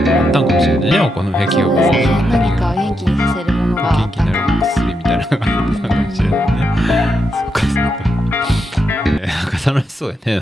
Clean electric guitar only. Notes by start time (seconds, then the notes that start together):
0.06 C#4 G4 C5 F5
0.34 muted clean electric guitar stroke
0.49 C#4 G4 C5 F5
0.78 muted clean electric guitar stroke
0.91 C#4 G4 C5 F5
1.06 muted clean electric guitar stroke
1.20 muted clean electric guitar stroke
1.34 C#4 G4 C5 F5
1.48 muted clean electric guitar stroke
1.63 muted clean electric guitar stroke
1.76 C#4 G4 C5 F5
1.91 muted clean electric guitar stroke
2.05 C#4 G4 C5 G5
2.19 muted clean electric guitar stroke
2.33 C#4 G#4 A#4 F5
2.62 muted clean electric guitar stroke
2.77 C#4 G#4 A#4 G5
3.06 muted clean electric guitar stroke
3.18 C#4 G#4 A#4 F5
3.33 muted clean electric guitar stroke
3.63 muted clean electric guitar stroke
3.77 C#4 G#4 A#4 F5
3.92 muted clean electric guitar stroke
4.20 muted clean electric guitar stroke
4.33 C#4 G#4 A#4 F5
4.48 muted clean electric guitar stroke
4.60 C#4 G#4 A#4 F5
4.90 muted clean electric guitar stroke
5.05 C#4 G#4 A#4 F5
5.33 muted clean electric guitar stroke
5.45 C#4 G#4 A#4 F5
5.62 muted clean electric guitar stroke
5.75 muted clean electric guitar stroke
5.90 C#4 G#4 A#4 F5
6.04 muted clean electric guitar stroke
6.19 muted clean electric guitar stroke
6.31 C#4 G#4 A#4 F5
6.46 muted clean electric guitar stroke
6.60 C#4 G#4 A#4 G5
6.76 muted clean electric guitar stroke
6.89 C#4 G#4 A#4 F5
7.19 muted clean electric guitar stroke
7.33 C#4 G#4 A#4 G5
7.62 muted clean electric guitar stroke
7.76 C#4 G#4 A#4 F5
7.90 muted clean electric guitar stroke
8.19 muted clean electric guitar stroke
8.31 C#4 G#4 A#4 F5
8.46 muted clean electric guitar stroke
8.75 muted clean electric guitar stroke
8.88 C#4 G#4 A#4 F5
9.04 muted clean electric guitar stroke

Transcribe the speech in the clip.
あったんかもしれないね。お好み焼きがこうね。何か元気にさせるものがあ元気になるったんかも薬みたいなのが入ってたんかもしれないね。そっかそっか。えー、なんか楽しそうやね。